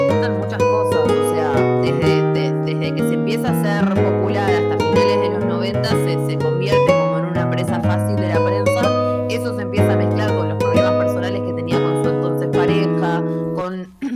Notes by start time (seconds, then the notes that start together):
0.09 G#2 A#4
0.42 D#4
0.60 B4
0.92 A#4
1.05 B3 G#4
1.54 B2 F#4
1.86 C#3
2.02 D#3
2.06 G4
2.35 C#4
2.84 C#4
2.99 A#3
3.47 E3
3.80 G3
3.95 G#2 B3 F#4 G#4
4.29 B3
4.47 G#4
4.80 A#4
4.92 G#3 B4
5.41 A#2
5.74 B2
5.90 C#3 B3 D#4 G#4
6.40 A#4
6.72 B4
6.87 E3 C#5
7.35 B2
7.68 A#2
7.83 G#2
8.17 D#4
8.34 B4
8.66 C#5
8.80 B3 D#5
9.77 G#2 D#4 F#4 G#4
10.11 D#4
10.28 A#4
10.60 B4
10.74 B3 D#5
11.71 C#3 B3 D#4 G#4
12.04 B3
12.53 B3 D#4 G#4
12.68 E3